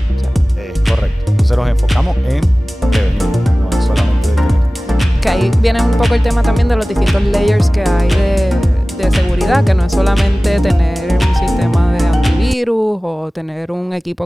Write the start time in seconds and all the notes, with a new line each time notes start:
Already playing: C4 F4 A#4 D5
0.10 C2
0.24 closed hi-hat
0.36 G#1, kick, closed hi-hat
0.49 closed hi-hat
0.75 G#1, closed hi-hat
0.87 G#1, kick, clap, closed hi-hat
1.01 F1
1.27 G#2, closed hi-hat
1.39 kick, closed hi-hat
1.53 closed hi-hat
1.65 G#1
1.79 closed hi-hat
1.90 kick, clap, closed hi-hat
2.17 C2
2.30 closed hi-hat
2.43 A#1, kick, closed hi-hat
2.68 open hi-hat
2.82 A#1 F3 A#3 C4 D4 A4, closed hi-hat
2.94 A#1, kick, clap, closed hi-hat
3.08 F1
3.20 F3 A#3 C4 D4 A4, open hi-hat
3.34 A#2, closed hi-hat
3.46 F3 A#3 C4 D4 G4, kick, closed hi-hat
3.72 A#1 F3 A#3 C4 D4 A4, open hi-hat
3.86 closed hi-hat
3.97 F3 A#3 C4 D4 C5, kick, clap, closed hi-hat
4.24 D2, open hi-hat
4.37 F3 A#3 C4 D4 A#4, closed hi-hat
4.49 A#1, kick, closed hi-hat
4.75 open hi-hat
4.89 A#1 F3 A#3 C4 D4 A4, closed hi-hat
5.01 A#1, kick, clap, closed hi-hat
5.15 F1
5.27 F3 A#3 C4 D4 A4, open hi-hat
5.41 A#2, closed hi-hat
5.53 kick, closed hi-hat
5.79 A#1 F3 A#3 C4 D4 A4, open hi-hat
5.92 F3 A#3 C4 D4 A4, closed hi-hat
6.04 kick, clap, closed hi-hat
6.31 G#1, open hi-hat
6.44 F3 A#3 C4 D#4 G#4, closed hi-hat
6.56 G#1, kick, closed hi-hat
6.82 open hi-hat
6.96 G#1 F3 A#3 C4 D#4 G#4, closed hi-hat
7.08 G#1, kick, clap, closed hi-hat
7.22 F1
7.34 F3 A#3 C4 D#4 G#4, open hi-hat
7.48 G#2, closed hi-hat
7.60 F3 A#3 C4 D#4 F4, kick, closed hi-hat
7.85 G#1 F3 A#3 C4 D#4 G#4, open hi-hat
8.00 closed hi-hat
8.11 F3 A#3 C4 D#4 C5, kick, clap, closed hi-hat
8.37 C2, open hi-hat
8.51 F3 A#3 C4 D#4 A#4, closed hi-hat
8.63 G#1, kick, closed hi-hat
8.89 open hi-hat
9.03 G#1 F3 A#3 C4 D#4 G#4, closed hi-hat
9.14 G#1, kick, clap, closed hi-hat
9.29 F1, closed hi-hat
9.41 F3 A#3 C4 D#4 G#4, open hi-hat
9.55 G#2, closed hi-hat
9.67 kick, closed hi-hat
9.81 closed hi-hat
9.92 G#1 F3 A#3 C4 D#4 G#4, open hi-hat
10.06 closed hi-hat
10.18 kick, clap, closed hi-hat
10.44 C2 F3 A#3 C4 D#4 A#4, open hi-hat
10.58 F3 A#3 C4 D4 A#4, closed hi-hat
10.70 A#1 A#3 D4 A#4 C5 F5 A5, kick, closed hi-hat
10.96 open hi-hat
11.09 A#1 F3 A#3 C4 D4 A4, closed hi-hat
11.21 A#1 A#5, kick, clap, closed hi-hat
11.35 F1 G5
11.48 F3 A#3 C4 D4 A4, open hi-hat
11.61 A#2, closed hi-hat
11.73 F3 A#3 C4 D4 G4, kick, closed hi-hat
11.99 A#1 F3 A#3 C4 D4 A4, open hi-hat
12.13 G5, closed hi-hat
12.25 F3 A#3 C4 D4 C5, kick, clap, closed hi-hat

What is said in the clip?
es correcto. Entonces nos enfocamos en prevenir y no en solamente detener. Que ahí viene un poco el tema también de los distintos layers que hay de, de, seguridad, que no es solamente tener un sistema de antivirus o tener un equipo